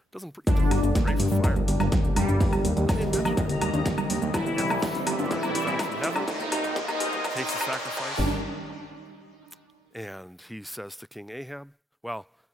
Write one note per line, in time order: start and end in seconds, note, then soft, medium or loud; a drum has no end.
0.47 1.10 D3 medium
0.47 0.54 G3 medium
0.47 2.39 A#3 medium
0.47 2.39 D4 medium
0.47 1.10 D4 loud
0.47 6.24 G4 medium
0.47 kick loud
0.47 closed hi-hat medium
0.47 mid tom soft
0.47 riser medium
0.47 shaker medium
0.59 0.67 D3 medium
0.59 shaker soft
0.71 0.80 G1 medium
0.71 0.79 G3 medium
0.71 snare soft
0.71 closed hi-hat medium
0.71 open hi-hat loud
0.71 low woodblock soft
0.71 shaker medium
0.83 0.92 G1 medium
0.83 0.91 D4 medium
0.83 mid tom medium
0.83 shaker soft
0.95 1.06 A#3 medium
0.95 kick loud
0.95 snare loud
0.95 closed hi-hat medium
0.95 mid tom soft
0.95 shaker medium
1.07 1.15 G3 loud
1.07 closed hi-hat soft
1.07 low woodblock soft
1.07 shaker soft
1.20 1.28 G2 medium
1.20 1.27 G3 medium
1.20 closed hi-hat medium
1.20 open hi-hat loud
1.20 shaker medium
1.32 1.40 G2 medium
1.32 1.36 G3 medium
1.32 shaker soft
1.44 1.51 G3 medium
1.44 kick loud
1.44 closed hi-hat medium
1.44 mid tom soft
1.44 low woodblock soft
1.44 shaker medium
1.56 1.63 G3 medium
1.56 mid tom medium
1.56 shaker soft
1.68 1.76 G1 loud
1.68 1.79 G4 medium
1.68 closed hi-hat medium
1.68 open hi-hat loud
1.68 shaker medium
1.80 1.89 G1 medium
1.80 1.91 G3 medium
1.80 snare medium
1.80 low woodblock soft
1.80 shaker soft
1.92 2.00 G3 medium
1.92 kick loud
1.92 snare loud
1.92 closed hi-hat medium
1.92 mid tom medium
1.92 shaker medium
2.04 2.12 D3 medium
2.04 shaker soft
2.16 2.25 F1 medium
2.16 2.79 G2 medium
2.16 2.79 G3 medium
2.16 2.24 G3 loud
2.16 closed hi-hat medium
2.16 open hi-hat loud
2.16 low woodblock medium
2.16 shaker medium
2.28 2.37 G1 medium
2.28 2.36 D4 medium
2.28 mid tom medium
2.28 shaker soft
2.40 4.32 D#3 medium
2.40 4.32 A#3 medium
2.40 2.52 A#3 medium
2.40 4.32 D#5 medium
2.40 4.32 A#5 medium
2.40 kick loud
2.40 open hi-hat medium
2.40 mid tom medium
2.40 shaker medium
2.53 2.60 G3 loud
2.53 low woodblock soft
2.53 shaker soft
2.65 2.73 D#2 medium
2.65 2.72 G3 medium
2.65 closed hi-hat medium
2.65 open hi-hat loud
2.65 shaker medium
2.77 2.85 D#2 medium
2.77 2.81 G3 medium
2.77 closed hi-hat soft
2.77 shaker soft
2.89 2.96 G3 medium
2.89 kick loud
2.89 snare loud
2.89 closed hi-hat medium
2.89 mid tom medium
2.89 low woodblock soft
2.89 shaker medium
3.01 3.08 G3 medium
3.01 snare soft
3.01 mid tom medium
3.01 shaker soft
3.13 3.22 A#1 medium
3.13 3.24 G4 medium
3.13 snare medium
3.13 closed hi-hat medium
3.13 open hi-hat loud
3.13 shaker medium
3.25 3.34 A#1 medium
3.25 3.36 G3 medium
3.25 low woodblock medium
3.25 shaker soft
3.37 3.45 G3 medium
3.37 kick loud
3.37 closed hi-hat medium
3.37 mid tom medium
3.37 shaker medium
3.49 3.57 D3 medium
3.49 open hi-hat medium
3.49 shaker soft
3.61 3.70 D#2 medium
3.61 3.69 G3 loud
3.61 closed hi-hat medium
3.61 open hi-hat loud
3.61 low woodblock medium
3.61 shaker medium
3.74 3.82 D#2 medium
3.74 3.81 D4 medium
3.74 closed hi-hat soft
3.74 mid tom medium
3.74 shaker soft
3.86 3.97 A#3 medium
3.86 kick loud
3.86 snare loud
3.86 closed hi-hat medium
3.86 mid tom medium
3.86 shaker medium
3.98 4.05 G3 loud
3.98 low woodblock medium
3.98 shaker soft
4.10 4.18 D#2 medium
4.10 4.17 G3 medium
4.10 closed hi-hat medium
4.10 open hi-hat loud
4.10 shaker medium
4.22 4.30 D#2 medium
4.22 4.26 G3 medium
4.22 shaker soft
4.34 6.26 C3 medium
4.34 4.97 E3 medium
4.34 4.42 G3 medium
4.34 6.26 C4 medium
4.34 4.97 E4 loud
4.34 6.26 D5 medium
4.34 6.26 E5 medium
4.34 kick loud
4.34 closed hi-hat medium
4.34 mid tom medium
4.34 low woodblock medium
4.34 shaker medium
4.46 4.54 G3 medium
4.46 mid tom medium
4.46 shaker soft
4.58 4.67 C2 medium
4.58 4.69 G4 medium
4.58 snare soft
4.58 closed hi-hat medium
4.58 open hi-hat loud
4.58 mid tom medium
4.58 shaker medium
4.70 4.79 C2 medium
4.70 4.82 G3 medium
4.70 low woodblock medium
4.70 shaker soft
4.82 4.90 G3 medium
4.82 kick loud
4.82 snare loud
4.82 closed hi-hat medium
4.82 mid tom medium
4.82 shaker medium
4.95 5.02 D3 medium
4.95 closed hi-hat soft
4.95 shaker soft
5.07 5.15 G1 loud
5.07 5.14 G3 medium
5.07 closed hi-hat medium
5.07 open hi-hat loud
5.07 mid tom medium
5.07 low woodblock medium
5.07 shaker medium
5.19 5.27 G1 medium
5.19 5.26 D4 medium
5.19 mid tom medium
5.19 shaker soft
5.31 5.94 E3 medium
5.31 5.38 G3 medium
5.31 5.94 E4 loud
5.31 kick loud
5.31 closed hi-hat medium
5.31 mid tom medium
5.31 shaker medium
5.43 5.50 G3 medium
5.43 low woodblock medium
5.43 shaker soft
5.55 5.64 C2 medium
5.55 5.66 G4 medium
5.55 closed hi-hat medium
5.55 open hi-hat loud
5.55 mid tom medium
5.55 shaker medium
5.67 5.76 C2 medium
5.67 5.78 G3 medium
5.67 snare medium
5.67 shaker soft
5.79 5.87 G3 medium
5.79 kick loud
5.79 snare loud
5.79 closed hi-hat medium
5.79 mid tom medium
5.79 low woodblock medium
5.79 shaker medium
5.91 5.99 D3 medium
5.91 mid tom medium
5.91 shaker soft
6.03 6.12 A#1 loud
6.03 6.11 G3 loud
6.03 closed hi-hat medium
6.03 open hi-hat loud
6.03 mid tom medium
6.03 shaker medium
6.16 6.24 C2 medium
6.16 6.23 D4 medium
6.16 low woodblock medium
6.16 shaker soft
6.28 6.74 D#3 medium
6.28 6.35 G3 medium
6.28 7.95 G#3 medium
6.28 6.74 D#4 loud
6.28 7.95 G#4 medium
6.28 7.95 A#4 medium
6.28 7.95 C5 medium
6.28 7.95 D#5 medium
6.28 kick loud
6.28 open hi-hat medium
6.28 mid tom medium
6.28 shaker medium
6.40 6.47 G3 medium
6.40 mid tom medium
6.40 shaker soft
6.52 6.60 G#1 medium
6.52 6.63 G4 medium
6.52 closed hi-hat medium
6.52 open hi-hat loud
6.52 mid tom medium
6.52 low woodblock medium
6.52 shaker medium
6.64 6.72 G#1 medium
6.64 6.74 G3 medium
6.64 closed hi-hat soft
6.64 mid tom loud
6.64 mid tom medium
6.64 shaker soft
6.76 7.23 D#3 medium
6.76 6.83 G3 medium
6.76 7.22 D#4 loud
6.76 kick loud
6.76 snare loud
6.76 closed hi-hat medium
6.76 mid tom medium
6.76 shaker medium
6.88 6.96 G3 medium
6.88 snare soft
6.88 mid tom medium
6.88 low woodblock medium
6.88 shaker soft
7.00 7.09 D#1 medium
7.00 7.11 G4 medium
7.00 snare medium
7.00 closed hi-hat medium
7.00 open hi-hat loud
7.00 mid tom loud
7.00 shaker medium
7.12 7.21 D#1 medium
7.12 7.23 G3 medium
7.12 mid tom medium
7.12 shaker soft
7.24 7.47 D#3 medium
7.24 7.32 G3 medium
7.24 7.47 D#4 loud
7.24 kick loud
7.24 closed hi-hat medium
7.24 mid tom loud
7.24 low woodblock medium
7.24 shaker medium
7.31 mid tom medium
7.37 7.44 G3 medium
7.37 mid tom loud
7.37 open hi-hat medium
7.37 mid tom medium
7.37 shaker soft
7.43 mid tom medium
7.49 7.57 G#1 medium
7.49 7.71 D#3 medium
7.49 7.56 G3 medium
7.49 7.71 D#4 loud
7.49 closed hi-hat medium
7.49 open hi-hat loud
7.49 mid tom loud
7.49 shaker medium
7.55 mid tom loud
7.61 7.69 G#1 medium
7.61 7.68 G3 medium
7.61 closed hi-hat soft
7.61 mid tom medium
7.61 low woodblock medium
7.61 shaker soft
7.67 mid tom medium
7.73 7.95 D#3 medium
7.73 7.80 G3 medium
7.73 7.95 D#4 loud
7.73 kick loud
7.73 snare loud
7.73 closed hi-hat medium
7.73 mid tom loud
7.73 shaker medium
7.79 mid tom medium
7.85 7.92 G3 medium
7.85 mid tom medium
7.85 shaker soft
7.91 mid tom medium
7.97 8.20 G1 loud
7.97 8.20 G3 medium
7.97 8.20 D4 medium
7.97 8.15 D4 medium
7.97 8.20 G4 medium
7.97 8.20 A#4 medium
7.97 kick loud
7.97 crash medium